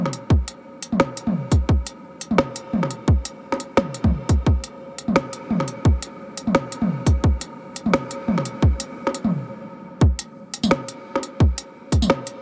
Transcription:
0.06 snare soft
0.13 closed hi-hat medium
0.30 kick loud
0.48 closed hi-hat medium
0.82 closed hi-hat medium
0.92 mid tom medium
1.00 snare loud
1.17 closed hi-hat medium
1.27 mid tom medium
1.52 kick loud
1.52 closed hi-hat medium
1.69 kick loud
1.87 closed hi-hat medium
2.21 closed hi-hat medium
2.31 mid tom soft
2.38 snare loud
2.56 closed hi-hat medium
2.73 mid tom medium
2.83 snare soft
2.91 closed hi-hat medium
3.08 kick loud
3.25 closed hi-hat medium
3.52 snare soft
3.60 closed hi-hat medium
3.77 snare loud
3.77 closed hi-hat soft
3.77 mid tom soft
3.94 closed hi-hat medium
4.04 kick medium
4.04 mid tom medium
4.29 kick loud
4.29 closed hi-hat medium
4.46 kick loud
4.64 closed hi-hat medium
4.98 closed hi-hat medium
5.08 mid tom soft
5.16 snare loud
5.33 closed hi-hat medium
5.50 mid tom medium
5.60 snare soft
5.68 closed hi-hat medium
5.85 kick loud
6.02 closed hi-hat medium
6.37 closed hi-hat medium
6.47 mid tom soft
6.55 snare loud
6.72 closed hi-hat medium
6.82 mid tom medium
7.06 kick loud
7.06 closed hi-hat medium
7.24 kick loud
7.41 closed hi-hat medium
7.76 closed hi-hat medium
7.86 mid tom soft
7.93 snare loud
8.11 closed hi-hat medium
8.28 mid tom medium
8.38 snare soft
8.45 closed hi-hat medium
8.62 kick loud
8.80 closed hi-hat medium
9.07 snare soft
9.14 closed hi-hat medium
9.24 mid tom medium
10.01 kick loud
10.19 closed hi-hat medium
10.54 closed hi-hat medium
10.63 mid tom medium
10.63 tambourine soft
10.71 snare loud
10.88 closed hi-hat medium
11.15 snare soft
11.23 closed hi-hat medium
11.40 kick loud
11.58 closed hi-hat medium
11.92 kick medium
11.92 closed hi-hat medium
12.02 mid tom medium
12.02 tambourine soft
12.10 snare loud
12.27 closed hi-hat medium

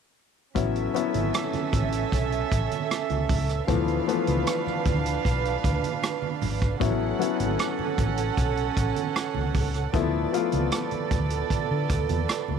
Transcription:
0.55 0.86 A1 medium
0.55 0.89 F#3 medium
0.55 0.89 B3 medium
0.55 3.65 C#4 medium
0.55 0.89 C#4 medium
0.55 0.90 E4 medium
0.55 3.65 A4 medium
0.55 3.65 E5 medium
0.55 kick medium
0.55 closed hi-hat medium
0.55 low conga medium
0.76 closed hi-hat soft
0.94 2.27 F#3 medium
0.94 2.28 B3 medium
0.94 2.28 C#4 medium
0.94 2.28 E4 medium
0.94 closed hi-hat medium
0.94 muted conga soft
1.14 1.30 G#1 medium
1.14 closed hi-hat soft
1.14 high conga medium
1.34 cross-stick loud
1.34 closed hi-hat medium
1.34 muted conga soft
1.53 muted fingered electric bass stroke soft
1.53 cross-stick soft
1.53 closed hi-hat soft
1.53 high conga medium
1.73 2.04 A1 medium
1.73 kick medium
1.73 closed hi-hat medium
1.73 high conga medium
1.92 closed hi-hat medium
2.12 2.43 B1 medium
2.12 kick medium
2.12 closed hi-hat medium
2.12 muted conga soft
2.32 closed hi-hat soft
2.52 2.67 A1 medium
2.52 kick medium
2.52 closed hi-hat medium
2.71 closed hi-hat soft
2.71 high conga medium
2.90 cross-stick loud
2.90 closed hi-hat medium
2.90 muted conga soft
3.10 3.26 C#2 medium
3.10 closed hi-hat soft
3.10 high conga medium
3.29 3.60 C#2 medium
3.29 kick medium
3.29 open hi-hat medium
3.29 muted conga soft
3.29 low conga medium
3.49 cross-stick soft
3.49 closed hi-hat soft
3.67 3.99 D2 medium
3.67 4.02 E3 medium
3.67 4.01 F3 medium
3.67 4.01 A3 medium
3.67 4.02 B3 medium
3.67 6.77 D4 medium
3.67 6.77 B4 medium
3.67 6.77 F5 medium
3.67 kick loud
3.67 closed hi-hat medium
3.67 low conga medium
3.88 closed hi-hat soft
4.07 5.41 E3 medium
4.07 5.40 F3 medium
4.07 5.40 A3 medium
4.07 5.41 B3 medium
4.07 closed hi-hat medium
4.27 4.43 C#2 medium
4.27 closed hi-hat soft
4.27 high conga medium
4.47 cross-stick loud
4.47 closed hi-hat medium
4.67 muted fingered electric bass stroke soft
4.67 cross-stick soft
4.67 high conga medium
4.86 5.16 D2 medium
4.86 kick medium
4.86 closed hi-hat medium
4.86 muted conga soft
4.86 high conga medium
5.06 closed hi-hat medium
5.25 5.55 B1 medium
5.25 kick medium
5.25 closed hi-hat medium
5.25 muted conga soft
5.45 closed hi-hat soft
5.64 5.79 D2 medium
5.64 kick medium
5.64 closed hi-hat medium
5.64 muted conga soft
5.84 closed hi-hat soft
5.84 high conga medium
6.03 cross-stick loud
6.03 closed hi-hat medium
6.03 muted conga soft
6.22 high conga medium
6.42 6.73 G#1 medium
6.42 open hi-hat medium
6.42 low conga medium
6.62 kick medium
6.62 cross-stick soft
6.62 closed hi-hat soft
6.80 7.12 A1 medium
6.80 7.14 F#3 medium
6.80 7.14 B3 medium
6.80 9.90 C#4 medium
6.80 7.14 C#4 medium
6.80 7.15 E4 medium
6.80 9.90 A4 medium
6.80 9.90 F#5 medium
6.80 kick loud
6.80 closed hi-hat medium
6.80 muted conga soft
6.80 low conga medium
7.19 8.53 F#3 medium
7.19 8.53 B3 medium
7.19 8.53 C#4 medium
7.19 8.54 E4 medium
7.19 closed hi-hat medium
7.19 muted conga soft
7.40 7.55 G#1 medium
7.40 closed hi-hat soft
7.40 high conga medium
7.59 cross-stick loud
7.59 closed hi-hat medium
7.79 muted fingered electric bass stroke soft
7.79 high conga medium
7.98 8.29 A1 medium
7.98 kick medium
7.98 closed hi-hat medium
7.98 high conga medium
8.17 closed hi-hat medium
8.37 8.68 B1 medium
8.37 kick medium
8.37 closed hi-hat medium
8.37 muted conga soft
8.57 closed hi-hat soft
8.77 8.92 A1 medium
8.77 kick medium
8.77 closed hi-hat medium
8.96 closed hi-hat soft
8.96 high conga medium
9.16 cross-stick loud
9.16 closed hi-hat medium
9.35 9.51 C#2 medium
9.35 high conga medium
9.54 9.85 C#2 medium
9.54 kick medium
9.54 open hi-hat medium
9.54 muted conga soft
9.54 low conga medium
9.74 cross-stick soft
9.74 closed hi-hat soft
9.93 10.24 D2 medium
9.93 10.27 F3 medium
9.93 10.27 A3 medium
9.93 12.58 B3 medium
9.93 10.28 B3 medium
9.93 10.28 E4 medium
9.93 12.58 A4 medium
9.93 12.58 D5 medium
9.93 kick medium
9.93 closed hi-hat medium
9.93 muted conga soft
9.93 low conga medium
10.32 11.66 F3 medium
10.32 11.66 A3 medium
10.32 11.66 B3 medium
10.32 11.67 F4 medium
10.32 closed hi-hat medium
10.52 10.68 C#2 medium
10.52 closed hi-hat soft
10.52 high conga medium
10.72 cross-stick loud
10.72 closed hi-hat medium
10.72 muted conga soft
10.91 muted fingered electric bass stroke soft
10.91 closed hi-hat soft
10.91 high conga soft
11.11 11.42 D2 medium
11.11 kick medium
11.11 closed hi-hat medium
11.11 muted conga soft
11.11 high conga medium
11.30 closed hi-hat medium
11.50 kick medium
11.50 closed hi-hat medium
11.50 high conga soft
11.71 11.86 D3 medium
11.90 12.05 D2 medium
11.90 kick medium
11.90 closed hi-hat medium
11.90 muted conga soft
12.09 12.25 E2 medium
12.09 closed hi-hat soft
12.09 high conga medium
12.29 cross-stick loud
12.29 closed hi-hat medium
12.29 muted conga soft
12.48 12.58 D2 medium
12.48 high conga medium

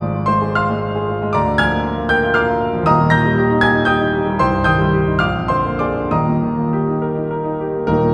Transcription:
0.00 1.30 G#1 medium
0.00 1.29 G#2 medium
0.00 1.37 F3 soft
0.00 0.23 G#3 soft
0.00 0.24 D5 medium
0.00 0.28 D6 loud
0.14 0.37 F4 soft
0.26 0.51 G#3 medium
0.26 0.55 C5 medium
0.26 0.55 C6 loud
0.42 0.65 G#4 medium
0.55 0.78 F4 medium
0.55 1.30 F5 medium
0.55 1.31 C6 medium
0.55 1.34 F6 loud
0.70 0.91 G#3 medium
0.82 1.04 F4 medium
0.95 1.17 G#4 medium
1.09 1.30 F4 medium
1.22 1.35 G#3 medium
1.33 2.82 D2 medium
1.33 1.58 D5 medium
1.33 1.58 A#5 medium
1.33 1.59 D6 medium
1.47 1.67 D3 medium
1.58 1.80 F3 medium
1.58 2.07 G#5 medium
1.58 2.07 F6 medium
1.58 2.10 G#6 loud
1.72 1.93 A#3 medium
1.83 2.05 F4 medium
1.97 2.18 A#3 medium
2.09 2.31 A#4 medium
2.09 2.34 G5 medium
2.09 2.35 G6 loud
2.24 2.44 F4 medium
2.34 2.55 A#4 medium
2.34 2.82 F5 medium
2.34 2.82 D6 medium
2.34 2.85 F6 loud
2.48 2.68 F4 medium
2.60 2.81 A#3 medium
2.73 2.86 F3 medium
2.83 4.33 D#2 medium
2.83 3.11 D#6 loud
2.87 4.35 D#1 medium
2.87 3.10 D#5 medium
2.87 3.10 A#5 medium
2.99 3.19 A#2 medium
3.10 3.31 D#3 medium
3.10 3.58 A#5 medium
3.10 3.58 G6 medium
3.10 3.61 A#6 loud
3.25 3.44 G3 medium
3.38 3.57 G4 medium
3.50 3.69 D#4 medium
3.61 3.82 G4 medium
3.61 3.85 G#5 medium
3.61 3.86 G#6 loud
3.74 3.94 D#4 medium
3.85 4.07 G4 medium
3.85 4.35 G5 medium
3.85 4.35 D#6 medium
3.85 4.38 G6 loud
4.00 4.20 D#4 medium
4.14 4.34 G4 medium
4.26 4.39 G3 medium
4.39 5.19 C2 medium
4.39 4.64 C5 medium
4.39 4.64 G5 medium
4.39 4.66 C6 loud
4.53 4.74 G2 medium
4.64 4.87 D#3 medium
4.64 5.16 G5 medium
4.64 5.16 D#6 medium
4.64 5.20 G6 loud
4.78 5.00 G3 medium
4.93 5.15 G4 medium
5.06 5.20 D#4 medium
5.19 6.07 A#1 medium
5.19 5.47 F5 medium
5.19 5.47 D6 medium
5.19 5.48 F6 loud
5.36 5.58 F2 medium
5.48 5.73 D3 medium
5.48 5.77 C5 medium
5.48 5.78 C6 loud
5.65 5.88 A#3 medium
5.79 6.04 G#4 medium
5.79 6.08 D5 medium
5.79 6.09 D6 medium
5.97 6.11 D4 medium
6.11 7.86 D#1 medium
6.11 7.86 D#2 medium
6.11 7.58 D#5 medium
6.11 7.57 A#5 medium
6.11 7.61 D#6 medium
6.28 6.51 A#2 soft
6.42 6.66 D#3 soft
6.57 6.81 A#3 soft
6.73 6.96 G4 medium
6.87 7.10 D#4 medium
7.02 7.25 A#4 medium
7.16 7.39 D#4 soft
7.31 7.54 A#4 medium
7.44 7.69 D#4 medium
7.60 7.83 G4 soft
7.73 7.88 A#3 soft
7.87 8.14 D#1 medium
7.87 8.14 D#2 medium
7.87 8.14 D#4 medium
7.87 8.14 A#4 medium
8.03 8.14 A#2 medium

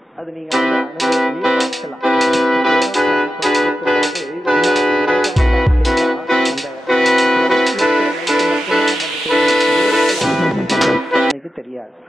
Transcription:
0.51 0.80 C4 medium
0.51 0.80 E4 medium
0.51 0.80 G4 medium
0.51 0.80 B4 medium
0.51 closed hi-hat medium
1.00 1.27 C4 medium
1.00 1.27 E4 medium
1.00 1.27 G4 medium
1.00 1.27 B4 medium
1.00 closed hi-hat medium
1.12 closed hi-hat soft
1.42 1.62 C4 medium
1.42 1.62 E4 medium
1.42 1.62 G4 medium
1.42 1.62 B4 medium
1.60 closed hi-hat medium
1.73 closed hi-hat medium
2.03 2.60 C4 medium
2.03 2.60 E4 medium
2.03 2.60 G4 medium
2.03 2.60 B4 loud
2.21 closed hi-hat medium
2.33 closed hi-hat medium
2.63 2.83 C4 medium
2.63 2.83 E4 medium
2.63 2.83 G4 medium
2.63 2.83 B4 medium
2.82 closed hi-hat medium
2.94 3.22 D4 medium
2.94 3.22 F#4 medium
2.94 3.22 G#4 medium
2.94 3.22 B4 medium
2.94 closed hi-hat medium
3.42 3.70 D4 medium
3.42 3.70 F#4 medium
3.42 3.70 G#4 medium
3.42 3.70 B4 medium
3.42 closed hi-hat medium
3.55 closed hi-hat medium
3.85 4.05 D4 medium
3.85 4.05 F#4 medium
3.85 4.05 G#4 medium
3.85 4.05 B4 medium
4.03 closed hi-hat medium
4.15 closed hi-hat medium
4.45 5.03 D4 medium
4.45 5.03 F#4 medium
4.45 5.03 G#4 medium
4.45 5.03 B4 loud
4.64 closed hi-hat medium
4.76 closed hi-hat medium
5.06 5.26 D4 medium
5.06 5.26 F#4 medium
5.06 5.26 G#4 medium
5.06 5.26 B4 medium
5.24 closed hi-hat medium
5.36 5.65 C4 medium
5.36 5.65 E4 medium
5.36 5.65 F#4 medium
5.36 5.65 B4 medium
5.36 kick loud
5.36 closed hi-hat medium
5.36 riser medium
5.67 kick loud
5.85 6.12 C4 medium
5.85 6.12 E4 medium
5.85 6.12 F#4 medium
5.85 6.12 B4 medium
5.85 closed hi-hat medium
5.97 closed hi-hat medium
6.27 6.47 C4 medium
6.27 6.47 E4 medium
6.27 6.47 F#4 medium
6.27 6.47 B4 medium
6.45 closed hi-hat medium
6.58 closed hi-hat medium
6.88 7.45 C4 medium
6.88 7.45 E4 medium
6.88 7.45 F#4 medium
6.88 7.45 B4 loud
7.06 closed hi-hat medium
7.18 closed hi-hat medium
7.48 7.68 C4 medium
7.48 7.68 E4 medium
7.48 7.68 F#4 medium
7.48 7.68 B4 loud
7.67 closed hi-hat medium
7.79 8.07 D4 medium
7.79 8.07 E4 medium
7.79 8.07 A4 medium
7.79 8.07 B4 medium
7.79 closed hi-hat soft
8.27 8.55 D4 medium
8.27 8.55 E4 medium
8.27 8.55 A4 medium
8.27 8.55 B4 medium
8.27 closed hi-hat medium
8.39 closed hi-hat soft
8.70 8.90 D4 medium
8.70 8.90 E4 medium
8.70 8.90 A4 medium
8.70 8.90 B4 medium
8.88 closed hi-hat medium
9.00 closed hi-hat medium
9.30 9.88 D4 medium
9.30 9.88 E4 medium
9.30 9.88 A4 medium
9.30 9.88 B4 loud
9.48 closed hi-hat medium
9.61 closed hi-hat medium
9.91 10.11 D4 medium
9.91 10.11 E4 medium
9.91 10.11 A4 medium
9.91 10.11 B4 medium
10.09 closed hi-hat medium
10.21 10.49 A1 loud
10.21 10.50 C4 medium
10.21 10.50 E4 medium
10.21 10.50 G4 medium
10.21 10.50 B4 medium
10.21 kick loud
10.21 closed hi-hat medium
10.21 riser medium
10.51 10.97 C2 loud
10.51 kick loud
10.69 10.97 C4 medium
10.69 10.97 E4 medium
10.69 10.97 G4 medium
10.69 10.97 B4 medium
10.69 closed hi-hat medium
10.82 clap loud
10.82 closed hi-hat medium
11.12 11.31 C4 medium
11.12 11.31 E4 medium
11.12 11.31 G4 medium
11.12 11.31 B4 medium

